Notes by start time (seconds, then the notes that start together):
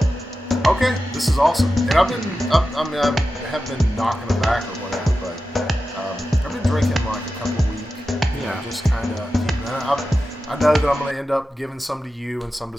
0.01 kick, closed hi-hat, shaker
0.20 shaker
0.33 closed hi-hat
0.51 closed hi-hat, djembe slap, djembe tone, shaker
0.65 finger snap, kick, closed hi-hat, shaker
0.82 djembe slap, djembe bass, shaker
0.96 closed hi-hat
1.14 closed hi-hat, djembe tone, shaker
1.28 kick, closed hi-hat, shaker
1.46 djembe slap, shaker
1.59 closed hi-hat, djembe tone, djembe bass
1.77 closed hi-hat, djembe bass, shaker
1.91 finger snap, kick, shaker
2.09 closed hi-hat, shaker
2.23 closed hi-hat
2.40 closed hi-hat, djembe tone, shaker
2.54 kick, closed hi-hat, shaker
2.72 shaker
2.85 closed hi-hat
3.03 closed hi-hat, djembe slap, djembe tone, shaker
3.17 finger snap, kick, closed hi-hat, shaker
3.35 djembe slap, shaker
3.66 closed hi-hat, djembe tone, shaker
3.80 kick, closed hi-hat, shaker
3.97 djembe tone, shaker
4.12 closed hi-hat
4.30 closed hi-hat, djembe slap, djembe bass, shaker
4.43 finger snap, kick, shaker
4.61 closed hi-hat, shaker
4.75 closed hi-hat
4.92 closed hi-hat, djembe slap, shaker
5.06 kick, closed hi-hat, shaker
5.25 shaker
5.38 closed hi-hat
5.55 closed hi-hat, djembe slap, djembe tone, shaker
5.70 finger snap, kick, closed hi-hat, shaker
5.88 shaker
6.19 closed hi-hat, djembe tone, shaker
6.33 kick, closed hi-hat, shaker
6.50 djembe slap, shaker
6.64 closed hi-hat, djembe tone, djembe bass
6.82 closed hi-hat, djembe bass, shaker
6.96 finger snap, kick, shaker
7.14 closed hi-hat, shaker
7.28 closed hi-hat
7.45 closed hi-hat, djembe tone, shaker
7.59 kick, closed hi-hat, shaker
7.77 shaker
7.91 closed hi-hat
8.08 closed hi-hat, djembe slap, djembe tone, shaker
8.22 finger snap, kick, closed hi-hat, shaker
8.40 djembe slap, shaker
8.71 closed hi-hat, djembe tone, shaker
8.85 kick, closed hi-hat, shaker
9.03 djembe tone, shaker
9.17 closed hi-hat
9.34 closed hi-hat, djembe slap, djembe bass, shaker
9.49 finger snap, kick, shaker
9.67 closed hi-hat, shaker
9.81 closed hi-hat
9.98 closed hi-hat, djembe slap, shaker
10.12 kick, closed hi-hat, shaker
10.30 shaker
10.44 closed hi-hat
10.61 closed hi-hat, djembe slap, djembe tone, shaker
10.75 finger snap, kick, closed hi-hat, shaker
10.93 shaker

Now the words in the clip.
okay, this is awesome. And I've been, I, I mean, I haven't been knocking them back or whatever, but um, I've been drinking like a couple a week. You know, Yeah. just kind of keeping. And I, I know that I'm going to end up giving some to you and some to